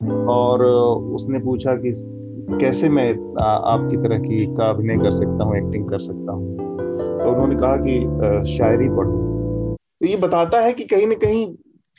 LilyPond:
<<
  \new Staff \with { instrumentName = "Tine electric piano" } { \time 6/8 \key a \minor \tempo 4. = 49 << { r2. | r2. | r2 <d' g'>16 <f' b'>16 <a' d''>16 <b' e''>16~ | <b' e''>16 r2 r8. | } \\ { <a, a c' d' g' b'>2. | <g d' f' a' bes'>4. <c c' d' e' bes'>4. | <f c' e' g' a' b'>2. | <d d' e' f' c''>4. <g d' e' f' a' b'>4. | } >> }
  \new Staff \with { instrumentName = "Fretless electric bass" } { \clef bass \time 6/8 \key a \minor r2. | r2. | f,,4 r2 | d,4. g,,8 a,,4 | }
>>